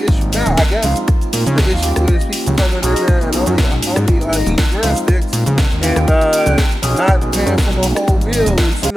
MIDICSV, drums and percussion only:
0, 0, Header, 1, 2, 480
1, 0, Start_track
1, 0, Key_signature, -4, "major"
1, 0, Tempo, 500000
1, 77, Time_signature, 4, 2, 24, 8
1, 8548, End_track
2, 0, Start_track
2, 0, Title_t, "Drums"
2, 74, Note_on_c, 9, 42, 74
2, 77, Note_on_c, 9, 36, 121
2, 80, Note_on_c, 9, 82, 42
2, 170, Note_off_c, 9, 42, 0
2, 173, Note_off_c, 9, 36, 0
2, 176, Note_off_c, 9, 82, 0
2, 204, Note_on_c, 9, 42, 51
2, 206, Note_on_c, 9, 54, 24
2, 210, Note_on_c, 9, 82, 20
2, 300, Note_off_c, 9, 42, 0
2, 302, Note_off_c, 9, 54, 0
2, 306, Note_off_c, 9, 82, 0
2, 309, Note_on_c, 9, 54, 84
2, 313, Note_on_c, 9, 46, 107
2, 319, Note_on_c, 9, 82, 71
2, 405, Note_off_c, 9, 54, 0
2, 409, Note_off_c, 9, 46, 0
2, 415, Note_off_c, 9, 82, 0
2, 440, Note_on_c, 9, 42, 38
2, 441, Note_on_c, 9, 64, 89
2, 442, Note_on_c, 9, 54, 37
2, 446, Note_on_c, 9, 82, 32
2, 536, Note_off_c, 9, 42, 0
2, 537, Note_off_c, 9, 64, 0
2, 538, Note_off_c, 9, 54, 0
2, 542, Note_off_c, 9, 82, 0
2, 547, Note_on_c, 9, 54, 49
2, 552, Note_on_c, 9, 38, 125
2, 552, Note_on_c, 9, 42, 81
2, 557, Note_on_c, 9, 36, 116
2, 557, Note_on_c, 9, 63, 75
2, 558, Note_on_c, 9, 82, 43
2, 643, Note_off_c, 9, 54, 0
2, 648, Note_off_c, 9, 38, 0
2, 648, Note_off_c, 9, 42, 0
2, 653, Note_off_c, 9, 36, 0
2, 653, Note_off_c, 9, 63, 0
2, 654, Note_off_c, 9, 82, 0
2, 682, Note_on_c, 9, 42, 38
2, 684, Note_on_c, 9, 54, 27
2, 688, Note_on_c, 9, 82, 22
2, 778, Note_off_c, 9, 42, 0
2, 780, Note_off_c, 9, 54, 0
2, 784, Note_off_c, 9, 82, 0
2, 790, Note_on_c, 9, 54, 91
2, 792, Note_on_c, 9, 46, 109
2, 798, Note_on_c, 9, 64, 89
2, 798, Note_on_c, 9, 82, 72
2, 886, Note_off_c, 9, 54, 0
2, 888, Note_off_c, 9, 46, 0
2, 894, Note_off_c, 9, 64, 0
2, 894, Note_off_c, 9, 82, 0
2, 920, Note_on_c, 9, 42, 38
2, 925, Note_on_c, 9, 54, 37
2, 926, Note_on_c, 9, 82, 33
2, 1016, Note_off_c, 9, 42, 0
2, 1021, Note_off_c, 9, 54, 0
2, 1022, Note_off_c, 9, 82, 0
2, 1031, Note_on_c, 9, 54, 46
2, 1035, Note_on_c, 9, 37, 65
2, 1035, Note_on_c, 9, 42, 74
2, 1038, Note_on_c, 9, 36, 127
2, 1041, Note_on_c, 9, 82, 44
2, 1127, Note_off_c, 9, 54, 0
2, 1131, Note_off_c, 9, 37, 0
2, 1131, Note_off_c, 9, 42, 0
2, 1134, Note_off_c, 9, 36, 0
2, 1137, Note_off_c, 9, 82, 0
2, 1166, Note_on_c, 9, 42, 34
2, 1166, Note_on_c, 9, 54, 25
2, 1172, Note_on_c, 9, 82, 21
2, 1262, Note_off_c, 9, 42, 0
2, 1262, Note_off_c, 9, 54, 0
2, 1268, Note_off_c, 9, 82, 0
2, 1272, Note_on_c, 9, 54, 85
2, 1276, Note_on_c, 9, 46, 113
2, 1277, Note_on_c, 9, 63, 102
2, 1282, Note_on_c, 9, 82, 78
2, 1368, Note_off_c, 9, 54, 0
2, 1372, Note_off_c, 9, 46, 0
2, 1373, Note_off_c, 9, 63, 0
2, 1378, Note_off_c, 9, 82, 0
2, 1398, Note_on_c, 9, 54, 39
2, 1402, Note_on_c, 9, 64, 106
2, 1406, Note_on_c, 9, 42, 36
2, 1408, Note_on_c, 9, 63, 70
2, 1412, Note_on_c, 9, 82, 32
2, 1494, Note_off_c, 9, 54, 0
2, 1498, Note_off_c, 9, 64, 0
2, 1502, Note_off_c, 9, 42, 0
2, 1504, Note_off_c, 9, 63, 0
2, 1508, Note_off_c, 9, 82, 0
2, 1515, Note_on_c, 9, 38, 119
2, 1515, Note_on_c, 9, 42, 80
2, 1518, Note_on_c, 9, 36, 119
2, 1520, Note_on_c, 9, 54, 51
2, 1521, Note_on_c, 9, 82, 44
2, 1611, Note_off_c, 9, 38, 0
2, 1611, Note_off_c, 9, 42, 0
2, 1614, Note_off_c, 9, 36, 0
2, 1616, Note_off_c, 9, 54, 0
2, 1617, Note_off_c, 9, 82, 0
2, 1651, Note_on_c, 9, 82, 21
2, 1747, Note_off_c, 9, 82, 0
2, 1750, Note_on_c, 9, 54, 89
2, 1753, Note_on_c, 9, 46, 113
2, 1759, Note_on_c, 9, 82, 73
2, 1846, Note_off_c, 9, 54, 0
2, 1849, Note_off_c, 9, 46, 0
2, 1855, Note_off_c, 9, 82, 0
2, 1883, Note_on_c, 9, 37, 69
2, 1883, Note_on_c, 9, 42, 51
2, 1883, Note_on_c, 9, 54, 36
2, 1889, Note_on_c, 9, 82, 34
2, 1979, Note_off_c, 9, 37, 0
2, 1979, Note_off_c, 9, 42, 0
2, 1979, Note_off_c, 9, 54, 0
2, 1985, Note_off_c, 9, 82, 0
2, 1994, Note_on_c, 9, 42, 76
2, 1997, Note_on_c, 9, 36, 121
2, 2000, Note_on_c, 9, 82, 44
2, 2007, Note_on_c, 9, 54, 50
2, 2090, Note_off_c, 9, 42, 0
2, 2093, Note_off_c, 9, 36, 0
2, 2096, Note_off_c, 9, 82, 0
2, 2103, Note_off_c, 9, 54, 0
2, 2124, Note_on_c, 9, 42, 53
2, 2130, Note_on_c, 9, 82, 22
2, 2132, Note_on_c, 9, 54, 24
2, 2220, Note_off_c, 9, 42, 0
2, 2226, Note_off_c, 9, 82, 0
2, 2228, Note_off_c, 9, 54, 0
2, 2232, Note_on_c, 9, 54, 97
2, 2233, Note_on_c, 9, 46, 113
2, 2239, Note_on_c, 9, 82, 78
2, 2328, Note_off_c, 9, 54, 0
2, 2329, Note_off_c, 9, 46, 0
2, 2335, Note_off_c, 9, 82, 0
2, 2365, Note_on_c, 9, 54, 37
2, 2366, Note_on_c, 9, 42, 36
2, 2372, Note_on_c, 9, 82, 33
2, 2377, Note_on_c, 9, 64, 83
2, 2461, Note_off_c, 9, 54, 0
2, 2462, Note_off_c, 9, 42, 0
2, 2468, Note_off_c, 9, 82, 0
2, 2468, Note_on_c, 9, 54, 49
2, 2470, Note_on_c, 9, 63, 87
2, 2473, Note_off_c, 9, 64, 0
2, 2474, Note_on_c, 9, 38, 124
2, 2474, Note_on_c, 9, 42, 82
2, 2477, Note_on_c, 9, 36, 109
2, 2480, Note_on_c, 9, 82, 44
2, 2564, Note_off_c, 9, 54, 0
2, 2566, Note_off_c, 9, 63, 0
2, 2570, Note_off_c, 9, 38, 0
2, 2570, Note_off_c, 9, 42, 0
2, 2573, Note_off_c, 9, 36, 0
2, 2576, Note_off_c, 9, 82, 0
2, 2604, Note_on_c, 9, 42, 36
2, 2609, Note_on_c, 9, 54, 25
2, 2610, Note_on_c, 9, 82, 22
2, 2700, Note_off_c, 9, 42, 0
2, 2705, Note_off_c, 9, 54, 0
2, 2706, Note_off_c, 9, 82, 0
2, 2712, Note_on_c, 9, 64, 87
2, 2716, Note_on_c, 9, 46, 101
2, 2716, Note_on_c, 9, 54, 81
2, 2722, Note_on_c, 9, 82, 72
2, 2808, Note_off_c, 9, 64, 0
2, 2812, Note_off_c, 9, 46, 0
2, 2812, Note_off_c, 9, 54, 0
2, 2818, Note_off_c, 9, 82, 0
2, 2844, Note_on_c, 9, 46, 64
2, 2850, Note_on_c, 9, 82, 33
2, 2852, Note_on_c, 9, 54, 36
2, 2940, Note_off_c, 9, 46, 0
2, 2946, Note_off_c, 9, 82, 0
2, 2948, Note_off_c, 9, 54, 0
2, 2955, Note_on_c, 9, 37, 71
2, 2955, Note_on_c, 9, 42, 73
2, 2955, Note_on_c, 9, 54, 53
2, 2957, Note_on_c, 9, 36, 123
2, 2961, Note_on_c, 9, 82, 43
2, 3051, Note_off_c, 9, 37, 0
2, 3051, Note_off_c, 9, 42, 0
2, 3051, Note_off_c, 9, 54, 0
2, 3053, Note_off_c, 9, 36, 0
2, 3057, Note_off_c, 9, 82, 0
2, 3084, Note_on_c, 9, 42, 36
2, 3087, Note_on_c, 9, 54, 27
2, 3087, Note_on_c, 9, 63, 74
2, 3090, Note_on_c, 9, 82, 21
2, 3180, Note_off_c, 9, 42, 0
2, 3183, Note_off_c, 9, 54, 0
2, 3183, Note_off_c, 9, 63, 0
2, 3186, Note_off_c, 9, 82, 0
2, 3193, Note_on_c, 9, 46, 111
2, 3199, Note_on_c, 9, 82, 73
2, 3200, Note_on_c, 9, 54, 93
2, 3289, Note_off_c, 9, 46, 0
2, 3295, Note_off_c, 9, 82, 0
2, 3296, Note_off_c, 9, 54, 0
2, 3324, Note_on_c, 9, 42, 35
2, 3330, Note_on_c, 9, 82, 35
2, 3333, Note_on_c, 9, 64, 98
2, 3335, Note_on_c, 9, 54, 41
2, 3420, Note_off_c, 9, 42, 0
2, 3426, Note_off_c, 9, 82, 0
2, 3429, Note_off_c, 9, 64, 0
2, 3431, Note_off_c, 9, 54, 0
2, 3437, Note_on_c, 9, 38, 114
2, 3438, Note_on_c, 9, 36, 114
2, 3438, Note_on_c, 9, 42, 76
2, 3444, Note_on_c, 9, 82, 43
2, 3533, Note_off_c, 9, 38, 0
2, 3534, Note_off_c, 9, 36, 0
2, 3534, Note_off_c, 9, 42, 0
2, 3540, Note_off_c, 9, 82, 0
2, 3570, Note_on_c, 9, 82, 21
2, 3573, Note_on_c, 9, 54, 26
2, 3666, Note_off_c, 9, 82, 0
2, 3669, Note_off_c, 9, 54, 0
2, 3672, Note_on_c, 9, 46, 114
2, 3674, Note_on_c, 9, 63, 89
2, 3676, Note_on_c, 9, 54, 90
2, 3678, Note_on_c, 9, 82, 80
2, 3768, Note_off_c, 9, 46, 0
2, 3770, Note_off_c, 9, 63, 0
2, 3772, Note_off_c, 9, 54, 0
2, 3774, Note_off_c, 9, 82, 0
2, 3804, Note_on_c, 9, 37, 70
2, 3804, Note_on_c, 9, 42, 50
2, 3810, Note_on_c, 9, 82, 34
2, 3900, Note_off_c, 9, 37, 0
2, 3900, Note_off_c, 9, 42, 0
2, 3906, Note_off_c, 9, 82, 0
2, 3911, Note_on_c, 9, 54, 50
2, 3914, Note_on_c, 9, 42, 76
2, 3918, Note_on_c, 9, 36, 116
2, 3920, Note_on_c, 9, 82, 46
2, 4007, Note_off_c, 9, 54, 0
2, 4010, Note_off_c, 9, 42, 0
2, 4014, Note_off_c, 9, 36, 0
2, 4016, Note_off_c, 9, 82, 0
2, 4044, Note_on_c, 9, 42, 49
2, 4049, Note_on_c, 9, 54, 26
2, 4050, Note_on_c, 9, 82, 23
2, 4140, Note_off_c, 9, 42, 0
2, 4145, Note_off_c, 9, 54, 0
2, 4146, Note_off_c, 9, 82, 0
2, 4154, Note_on_c, 9, 46, 104
2, 4160, Note_on_c, 9, 54, 88
2, 4161, Note_on_c, 9, 82, 76
2, 4250, Note_off_c, 9, 46, 0
2, 4256, Note_off_c, 9, 54, 0
2, 4257, Note_off_c, 9, 82, 0
2, 4286, Note_on_c, 9, 42, 39
2, 4292, Note_on_c, 9, 54, 36
2, 4292, Note_on_c, 9, 82, 35
2, 4296, Note_on_c, 9, 64, 74
2, 4382, Note_off_c, 9, 42, 0
2, 4388, Note_off_c, 9, 54, 0
2, 4388, Note_off_c, 9, 82, 0
2, 4392, Note_off_c, 9, 64, 0
2, 4395, Note_on_c, 9, 38, 125
2, 4395, Note_on_c, 9, 42, 80
2, 4398, Note_on_c, 9, 36, 103
2, 4401, Note_on_c, 9, 82, 47
2, 4491, Note_off_c, 9, 38, 0
2, 4491, Note_off_c, 9, 42, 0
2, 4494, Note_off_c, 9, 36, 0
2, 4497, Note_off_c, 9, 82, 0
2, 4527, Note_on_c, 9, 42, 37
2, 4531, Note_on_c, 9, 54, 26
2, 4533, Note_on_c, 9, 82, 23
2, 4623, Note_off_c, 9, 42, 0
2, 4627, Note_off_c, 9, 54, 0
2, 4629, Note_off_c, 9, 82, 0
2, 4635, Note_on_c, 9, 46, 101
2, 4641, Note_on_c, 9, 82, 74
2, 4642, Note_on_c, 9, 54, 82
2, 4650, Note_on_c, 9, 64, 77
2, 4731, Note_off_c, 9, 46, 0
2, 4737, Note_off_c, 9, 82, 0
2, 4738, Note_off_c, 9, 54, 0
2, 4746, Note_off_c, 9, 64, 0
2, 4765, Note_on_c, 9, 42, 36
2, 4765, Note_on_c, 9, 54, 40
2, 4771, Note_on_c, 9, 82, 36
2, 4861, Note_off_c, 9, 42, 0
2, 4861, Note_off_c, 9, 54, 0
2, 4867, Note_off_c, 9, 82, 0
2, 4877, Note_on_c, 9, 37, 70
2, 4877, Note_on_c, 9, 42, 78
2, 4878, Note_on_c, 9, 36, 115
2, 4882, Note_on_c, 9, 82, 45
2, 4885, Note_on_c, 9, 54, 45
2, 4973, Note_off_c, 9, 37, 0
2, 4973, Note_off_c, 9, 42, 0
2, 4974, Note_off_c, 9, 36, 0
2, 4978, Note_off_c, 9, 82, 0
2, 4981, Note_off_c, 9, 54, 0
2, 5007, Note_on_c, 9, 42, 35
2, 5013, Note_on_c, 9, 82, 21
2, 5022, Note_on_c, 9, 54, 24
2, 5103, Note_off_c, 9, 42, 0
2, 5109, Note_off_c, 9, 82, 0
2, 5113, Note_off_c, 9, 54, 0
2, 5113, Note_on_c, 9, 54, 83
2, 5115, Note_on_c, 9, 46, 105
2, 5117, Note_on_c, 9, 63, 88
2, 5121, Note_on_c, 9, 82, 81
2, 5209, Note_off_c, 9, 54, 0
2, 5211, Note_off_c, 9, 46, 0
2, 5213, Note_off_c, 9, 63, 0
2, 5217, Note_off_c, 9, 82, 0
2, 5244, Note_on_c, 9, 64, 102
2, 5245, Note_on_c, 9, 42, 36
2, 5245, Note_on_c, 9, 63, 64
2, 5246, Note_on_c, 9, 54, 37
2, 5251, Note_on_c, 9, 82, 33
2, 5340, Note_off_c, 9, 64, 0
2, 5341, Note_off_c, 9, 42, 0
2, 5341, Note_off_c, 9, 63, 0
2, 5342, Note_off_c, 9, 54, 0
2, 5347, Note_off_c, 9, 82, 0
2, 5355, Note_on_c, 9, 38, 110
2, 5355, Note_on_c, 9, 42, 75
2, 5358, Note_on_c, 9, 36, 114
2, 5361, Note_on_c, 9, 82, 43
2, 5451, Note_off_c, 9, 38, 0
2, 5451, Note_off_c, 9, 42, 0
2, 5454, Note_off_c, 9, 36, 0
2, 5457, Note_off_c, 9, 82, 0
2, 5489, Note_on_c, 9, 54, 23
2, 5489, Note_on_c, 9, 82, 22
2, 5585, Note_off_c, 9, 54, 0
2, 5585, Note_off_c, 9, 82, 0
2, 5594, Note_on_c, 9, 54, 84
2, 5595, Note_on_c, 9, 46, 106
2, 5601, Note_on_c, 9, 82, 79
2, 5690, Note_off_c, 9, 54, 0
2, 5691, Note_off_c, 9, 46, 0
2, 5697, Note_off_c, 9, 82, 0
2, 5724, Note_on_c, 9, 37, 71
2, 5724, Note_on_c, 9, 42, 52
2, 5730, Note_on_c, 9, 82, 35
2, 5732, Note_on_c, 9, 54, 40
2, 5820, Note_off_c, 9, 37, 0
2, 5820, Note_off_c, 9, 42, 0
2, 5826, Note_off_c, 9, 82, 0
2, 5828, Note_off_c, 9, 54, 0
2, 5831, Note_on_c, 9, 54, 52
2, 5835, Note_on_c, 9, 42, 76
2, 5837, Note_on_c, 9, 36, 115
2, 5841, Note_on_c, 9, 82, 49
2, 5927, Note_off_c, 9, 54, 0
2, 5931, Note_off_c, 9, 42, 0
2, 5933, Note_off_c, 9, 36, 0
2, 5937, Note_off_c, 9, 82, 0
2, 5965, Note_on_c, 9, 42, 51
2, 5967, Note_on_c, 9, 54, 25
2, 5971, Note_on_c, 9, 82, 22
2, 6061, Note_off_c, 9, 42, 0
2, 6063, Note_off_c, 9, 54, 0
2, 6067, Note_off_c, 9, 82, 0
2, 6075, Note_on_c, 9, 46, 103
2, 6075, Note_on_c, 9, 54, 86
2, 6081, Note_on_c, 9, 82, 86
2, 6171, Note_off_c, 9, 46, 0
2, 6171, Note_off_c, 9, 54, 0
2, 6177, Note_off_c, 9, 82, 0
2, 6202, Note_on_c, 9, 64, 90
2, 6203, Note_on_c, 9, 42, 37
2, 6206, Note_on_c, 9, 54, 40
2, 6209, Note_on_c, 9, 82, 36
2, 6298, Note_off_c, 9, 64, 0
2, 6299, Note_off_c, 9, 42, 0
2, 6302, Note_off_c, 9, 54, 0
2, 6305, Note_off_c, 9, 82, 0
2, 6307, Note_on_c, 9, 63, 78
2, 6313, Note_on_c, 9, 54, 48
2, 6316, Note_on_c, 9, 36, 103
2, 6317, Note_on_c, 9, 38, 115
2, 6317, Note_on_c, 9, 42, 88
2, 6323, Note_on_c, 9, 82, 49
2, 6403, Note_off_c, 9, 63, 0
2, 6409, Note_off_c, 9, 54, 0
2, 6412, Note_off_c, 9, 36, 0
2, 6413, Note_off_c, 9, 38, 0
2, 6413, Note_off_c, 9, 42, 0
2, 6419, Note_off_c, 9, 82, 0
2, 6445, Note_on_c, 9, 42, 36
2, 6445, Note_on_c, 9, 54, 28
2, 6451, Note_on_c, 9, 82, 25
2, 6541, Note_off_c, 9, 42, 0
2, 6541, Note_off_c, 9, 54, 0
2, 6547, Note_off_c, 9, 82, 0
2, 6550, Note_on_c, 9, 64, 83
2, 6554, Note_on_c, 9, 54, 91
2, 6555, Note_on_c, 9, 46, 99
2, 6561, Note_on_c, 9, 82, 78
2, 6646, Note_off_c, 9, 64, 0
2, 6650, Note_off_c, 9, 54, 0
2, 6651, Note_off_c, 9, 46, 0
2, 6657, Note_off_c, 9, 82, 0
2, 6686, Note_on_c, 9, 42, 38
2, 6688, Note_on_c, 9, 54, 39
2, 6691, Note_on_c, 9, 82, 35
2, 6782, Note_off_c, 9, 42, 0
2, 6784, Note_off_c, 9, 54, 0
2, 6787, Note_off_c, 9, 82, 0
2, 6796, Note_on_c, 9, 36, 120
2, 6797, Note_on_c, 9, 37, 66
2, 6797, Note_on_c, 9, 42, 78
2, 6800, Note_on_c, 9, 54, 48
2, 6803, Note_on_c, 9, 82, 48
2, 6892, Note_off_c, 9, 36, 0
2, 6893, Note_off_c, 9, 37, 0
2, 6893, Note_off_c, 9, 42, 0
2, 6896, Note_off_c, 9, 54, 0
2, 6899, Note_off_c, 9, 82, 0
2, 6921, Note_on_c, 9, 54, 24
2, 6923, Note_on_c, 9, 63, 66
2, 6926, Note_on_c, 9, 42, 38
2, 6932, Note_on_c, 9, 82, 22
2, 7017, Note_off_c, 9, 54, 0
2, 7019, Note_off_c, 9, 63, 0
2, 7022, Note_off_c, 9, 42, 0
2, 7028, Note_off_c, 9, 82, 0
2, 7030, Note_on_c, 9, 54, 102
2, 7038, Note_on_c, 9, 46, 105
2, 7044, Note_on_c, 9, 82, 80
2, 7126, Note_off_c, 9, 54, 0
2, 7134, Note_off_c, 9, 46, 0
2, 7140, Note_off_c, 9, 82, 0
2, 7165, Note_on_c, 9, 64, 90
2, 7166, Note_on_c, 9, 54, 42
2, 7168, Note_on_c, 9, 42, 38
2, 7174, Note_on_c, 9, 82, 34
2, 7261, Note_off_c, 9, 64, 0
2, 7262, Note_off_c, 9, 54, 0
2, 7264, Note_off_c, 9, 42, 0
2, 7270, Note_off_c, 9, 82, 0
2, 7276, Note_on_c, 9, 36, 112
2, 7279, Note_on_c, 9, 38, 118
2, 7279, Note_on_c, 9, 42, 81
2, 7285, Note_on_c, 9, 82, 49
2, 7372, Note_off_c, 9, 36, 0
2, 7375, Note_off_c, 9, 38, 0
2, 7375, Note_off_c, 9, 42, 0
2, 7381, Note_off_c, 9, 82, 0
2, 7404, Note_on_c, 9, 54, 28
2, 7414, Note_on_c, 9, 82, 23
2, 7500, Note_off_c, 9, 54, 0
2, 7510, Note_off_c, 9, 82, 0
2, 7512, Note_on_c, 9, 63, 79
2, 7514, Note_on_c, 9, 54, 93
2, 7515, Note_on_c, 9, 46, 104
2, 7521, Note_on_c, 9, 82, 82
2, 7608, Note_off_c, 9, 63, 0
2, 7610, Note_off_c, 9, 54, 0
2, 7611, Note_off_c, 9, 46, 0
2, 7617, Note_off_c, 9, 82, 0
2, 7645, Note_on_c, 9, 37, 68
2, 7645, Note_on_c, 9, 42, 52
2, 7651, Note_on_c, 9, 54, 39
2, 7651, Note_on_c, 9, 82, 36
2, 7741, Note_off_c, 9, 37, 0
2, 7741, Note_off_c, 9, 42, 0
2, 7747, Note_off_c, 9, 54, 0
2, 7747, Note_off_c, 9, 82, 0
2, 7750, Note_on_c, 9, 54, 55
2, 7755, Note_on_c, 9, 36, 111
2, 7756, Note_on_c, 9, 42, 77
2, 7762, Note_on_c, 9, 82, 49
2, 7846, Note_off_c, 9, 54, 0
2, 7851, Note_off_c, 9, 36, 0
2, 7852, Note_off_c, 9, 42, 0
2, 7858, Note_off_c, 9, 82, 0
2, 7882, Note_on_c, 9, 54, 29
2, 7885, Note_on_c, 9, 42, 54
2, 7891, Note_on_c, 9, 82, 24
2, 7978, Note_off_c, 9, 54, 0
2, 7981, Note_off_c, 9, 42, 0
2, 7987, Note_off_c, 9, 82, 0
2, 7992, Note_on_c, 9, 54, 94
2, 7995, Note_on_c, 9, 46, 99
2, 8001, Note_on_c, 9, 82, 82
2, 8088, Note_off_c, 9, 54, 0
2, 8091, Note_off_c, 9, 46, 0
2, 8097, Note_off_c, 9, 82, 0
2, 8124, Note_on_c, 9, 54, 40
2, 8125, Note_on_c, 9, 42, 40
2, 8125, Note_on_c, 9, 64, 80
2, 8131, Note_on_c, 9, 82, 37
2, 8220, Note_off_c, 9, 54, 0
2, 8221, Note_off_c, 9, 42, 0
2, 8221, Note_off_c, 9, 64, 0
2, 8227, Note_off_c, 9, 82, 0
2, 8234, Note_on_c, 9, 38, 127
2, 8234, Note_on_c, 9, 42, 90
2, 8234, Note_on_c, 9, 54, 52
2, 8235, Note_on_c, 9, 36, 101
2, 8237, Note_on_c, 9, 63, 69
2, 8240, Note_on_c, 9, 82, 52
2, 8330, Note_off_c, 9, 38, 0
2, 8330, Note_off_c, 9, 42, 0
2, 8330, Note_off_c, 9, 54, 0
2, 8331, Note_off_c, 9, 36, 0
2, 8333, Note_off_c, 9, 63, 0
2, 8336, Note_off_c, 9, 82, 0
2, 8363, Note_on_c, 9, 54, 28
2, 8367, Note_on_c, 9, 42, 39
2, 8373, Note_on_c, 9, 82, 25
2, 8459, Note_off_c, 9, 54, 0
2, 8463, Note_off_c, 9, 42, 0
2, 8469, Note_off_c, 9, 82, 0
2, 8470, Note_on_c, 9, 64, 83
2, 8478, Note_on_c, 9, 46, 98
2, 8480, Note_on_c, 9, 54, 98
2, 8484, Note_on_c, 9, 82, 80
2, 8548, Note_off_c, 9, 46, 0
2, 8548, Note_off_c, 9, 54, 0
2, 8548, Note_off_c, 9, 64, 0
2, 8548, Note_off_c, 9, 82, 0
2, 8548, End_track
0, 0, End_of_file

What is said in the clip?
issue now? I guess the issue is people coming in there and only only uh, eating breadsticks and uh not paying for no whole meal and sitting